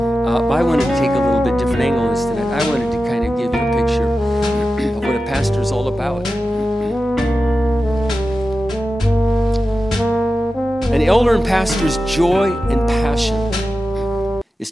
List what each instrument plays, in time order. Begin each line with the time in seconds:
Already playing: upright bass B1, trombone A#3
0.56 trombone B3
0.79 upright bass C2, hollow-body jazz guitar F#3, snare, hi-hat pedal
0.86 trombone C#4, hollow-body jazz guitar D#4
1.45 trombone B3
1.70 upright bass F#1, hollow-body jazz guitar F#3 D#4, brush sweep
1.76 trombone A#3
2.35 trombone G#3
2.59 trombone A3, snare, hi-hat pedal
2.66 trombone A#3
2.92 upright bass B1
3.22 upright bass D2, trombone B3
3.51 upright bass C#2, hollow-body jazz guitar F4 A#4, brush sweep
3.58 trombone A#3
4.18 trombone G#3
4.42 snare, hi-hat pedal
5.03 hollow-body jazz guitar B3 F4 A#4
5.34 upright bass G#1, brush sweep, snare
5.40 trombone G3
5.99 trombone F3
6.25 snare, hi-hat pedal
6.30 trombone G#3
6.91 trombone B3
7.17 upright bass C2, hollow-body jazz guitar D#3 D4, brush sweep, snare
7.22 trombone A#3
7.83 trombone A3
8.09 trombone G3, snare, hi-hat pedal
8.69 trombone A3, snare
9.00 upright bass G1, trombone A#3, brush sweep, snare
9.65 trombone A3
9.91 upright bass G1, snare, hi-hat pedal
9.96 trombone A#3
10.54 trombone C4
10.82 upright bass F1, brush sweep, snare
10.87 trombone A#3
11.46 trombone A3
11.69 hollow-body jazz guitar D#3, snare, hi-hat pedal
11.77 trombone G3, hollow-body jazz guitar C4
12.32 upright bass D#2, hollow-body jazz guitar D#3 C4
12.62 upright bass A1, trombone A#3, brush sweep
13.25 trombone A3
13.51 trombone F#3, snare, hi-hat pedal
13.56 trombone G3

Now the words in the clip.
Uh, but I wanted to take a little bit different angle on this tonight. I wanted to kind of give you a picture of what a pastor is all about. An elder and pastor's joy and passion is